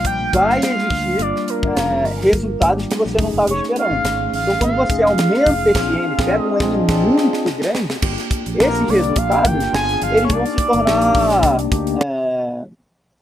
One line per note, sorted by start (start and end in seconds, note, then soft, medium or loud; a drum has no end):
0.00 0.32 G3 medium
0.00 0.33 A#3 medium
0.00 0.33 D4 medium
0.00 0.33 F4 medium
0.04 0.28 A#1 medium
0.04 0.32 G5 loud
0.04 kick medium
0.04 closed hi-hat medium
0.04 muted conga soft
0.04 high conga medium
0.32 0.56 G1 medium
0.32 1.12 G3 medium
0.32 1.12 A#3 medium
0.32 1.12 D4 medium
0.32 1.12 F4 medium
0.32 0.61 F5 medium
0.32 kick loud
0.32 closed hi-hat medium
0.32 muted conga soft
0.32 high conga medium
0.50 snare soft
0.61 1.23 F5 loud
0.61 snare medium
0.61 closed hi-hat medium
0.61 muted conga soft
0.79 snare soft
0.90 1.13 D2 medium
0.90 kick medium
0.90 open hi-hat medium
0.90 muted conga soft
0.90 low conga medium
1.18 1.31 G1 loud
1.18 2.24 G3 medium
1.18 2.24 A#3 medium
1.18 2.24 D4 medium
1.18 2.24 F4 medium
1.18 1.51 D5 loud
1.18 closed hi-hat medium
1.18 muted conga soft
1.36 snare soft
1.47 2.63 A#4 medium
1.47 closed hi-hat medium
1.47 muted conga soft
1.47 high conga soft
1.63 1.74 G1 medium
1.63 kick loud
1.75 2.04 F1 medium
1.75 snare loud
1.75 closed hi-hat medium
1.75 muted conga soft
1.91 high conga medium
2.04 2.27 G1 medium
2.04 open hi-hat medium
2.04 low conga medium
2.21 snare soft
2.33 2.56 G1 medium
2.33 kick medium
2.33 closed hi-hat medium
2.33 muted conga soft
2.33 high conga medium
2.60 2.84 G#1 medium
2.60 3.18 G3 medium
2.60 3.18 A#3 medium
2.60 3.18 D4 medium
2.60 3.19 G4 medium
2.60 kick loud
2.60 closed hi-hat medium
2.60 muted conga soft
2.60 high conga medium
2.78 snare soft
2.89 snare loud
2.89 closed hi-hat medium
2.89 muted conga soft
3.05 3.16 A#1 medium
3.05 snare soft
3.17 3.31 F1 loud
3.17 3.25 G#3 medium
3.17 4.23 C#4 medium
3.17 4.24 D#4 medium
3.17 4.24 G#4 loud
3.17 kick loud
3.17 open hi-hat medium
3.17 low conga medium
3.24 4.26 A3 medium
3.34 3.44 F#1 loud
3.47 3.59 F1 loud
3.47 3.63 C#5 medium
3.47 closed hi-hat medium
3.63 snare soft
3.76 4.30 F5 loud
3.76 closed hi-hat medium
3.76 muted conga soft
3.76 high conga soft
3.91 4.01 G#1 medium
4.04 4.27 G#1 medium
4.04 snare medium
4.04 closed hi-hat medium
4.04 muted conga soft
4.19 high conga medium
4.33 4.56 A1 medium
4.33 4.60 F5 medium
4.33 open hi-hat medium
4.33 low conga medium
4.49 snare soft
4.61 4.84 G#1 loud
4.61 6.42 F5 loud
4.61 kick medium
4.61 closed hi-hat medium
4.61 muted conga soft
4.61 high conga medium
4.89 5.12 F1 medium
4.89 5.68 A3 medium
4.89 5.68 C#4 medium
4.89 5.69 D#4 medium
4.89 5.69 G#4 medium
4.89 kick loud
4.89 closed hi-hat medium
4.89 high conga medium
5.06 snare soft
5.18 snare loud
5.18 closed hi-hat medium
5.18 muted conga soft
5.34 snare soft
5.46 5.69 F1 medium
5.46 kick medium
5.46 open hi-hat medium
5.46 low conga medium
5.74 5.95 A#1 medium
5.74 5.94 C4 loud
5.74 5.95 F4 medium
5.74 5.95 G#4 medium
5.74 kick loud
5.74 snare loud
5.74 crash medium
5.81 5.98 D4 loud
6.18 6.38 A#1 loud
6.18 6.38 C4 medium
6.18 6.38 F4 medium
6.18 6.38 G#4 medium
6.18 kick loud
6.18 snare loud
6.25 6.42 D4 medium
6.42 7.43 D#5 loud
6.60 6.80 A#1 loud
6.60 6.80 C4 medium
6.60 6.80 D4 medium
6.60 6.80 F4 loud
6.60 6.81 G#4 loud
6.60 kick loud
6.60 snare loud
6.88 7.09 A#1 loud
6.88 7.08 C4 loud
6.88 7.08 D4 loud
6.88 7.09 F4 loud
6.88 7.09 G#4 loud
6.88 kick loud
6.88 snare loud
6.88 crash medium
7.18 snare medium
7.33 snare medium
7.46 snare medium
7.62 snare medium
7.75 snare loud
7.90 snare medium
8.02 8.15 G1 loud
8.02 8.55 A#3 medium
8.02 8.55 D4 medium
8.02 8.55 F4 medium
8.02 8.55 G4 medium
8.02 kick loud
8.02 crash loud
8.18 snare soft
8.18 closed hi-hat soft
8.31 kick loud
8.31 closed hi-hat medium
8.31 high conga medium
8.46 8.57 A#1 medium
8.46 closed hi-hat medium
8.59 8.82 A#1 medium
8.59 9.38 A#3 medium
8.59 9.38 D4 medium
8.59 9.38 F4 medium
8.59 9.39 G4 medium
8.59 8.91 A#4 medium
8.59 snare loud
8.75 closed hi-hat medium
8.75 high conga medium
8.88 9.11 C2 medium
8.88 9.19 D5 medium
8.88 open hi-hat medium
8.88 muted conga soft
8.88 low conga medium
9.04 closed hi-hat medium
9.16 9.39 A#1 medium
9.16 9.48 F5 loud
9.16 kick medium
9.16 closed hi-hat loud
9.16 high conga medium
9.32 closed hi-hat soft
9.44 9.68 G1 medium
9.44 9.73 A#3 medium
9.44 9.71 D4 medium
9.44 9.72 F4 medium
9.44 9.73 A#4 medium
9.44 9.74 G5 loud
9.44 kick loud
9.44 closed hi-hat loud
9.44 high conga medium
9.60 snare soft
9.60 closed hi-hat medium
9.72 9.96 G1 medium
9.72 10.25 B3 medium
9.72 10.25 D4 medium
9.72 10.25 F4 medium
9.72 10.26 G#4 medium
9.72 10.01 G#5 loud
9.72 snare loud
9.72 muted conga soft
9.89 snare soft
9.89 closed hi-hat soft
10.02 10.24 G1 medium
10.02 10.23 F5 loud
10.02 closed hi-hat medium
10.02 muted conga soft
10.02 low conga medium
10.17 closed hi-hat soft
10.25 10.34 C#5 medium
10.29 10.42 C2 loud
10.29 10.82 A#3 medium
10.29 10.82 D4 medium
10.29 10.82 D#4 medium
10.29 10.82 G4 medium
10.29 12.02 D5 medium
10.29 kick loud
10.29 closed hi-hat medium
10.46 closed hi-hat medium
10.58 kick loud
10.58 closed hi-hat medium
10.58 high conga medium
10.73 10.84 G1 medium
10.73 closed hi-hat medium
10.86 11.10 A#1 medium
10.86 11.65 A#3 medium
10.86 11.65 D4 medium
10.86 11.65 D#4 medium
10.86 11.65 G4 medium
10.86 snare loud
11.01 closed hi-hat medium
11.01 high conga medium
11.15 11.43 A#1 medium
11.15 kick loud
11.15 open hi-hat medium
11.15 muted conga soft
11.15 low conga medium
11.30 snare soft
11.30 closed hi-hat medium
11.43 11.66 C2 loud
11.43 kick medium
11.43 closed hi-hat medium
11.43 muted conga soft
11.43 high conga medium
11.59 closed hi-hat soft
11.71 11.94 D2 medium
11.71 12.04 A#3 medium
11.71 12.04 D4 medium
11.71 12.04 D#4 medium
11.71 12.04 G4 loud
11.71 kick loud
11.71 closed hi-hat medium
11.71 high conga medium
11.87 closed hi-hat medium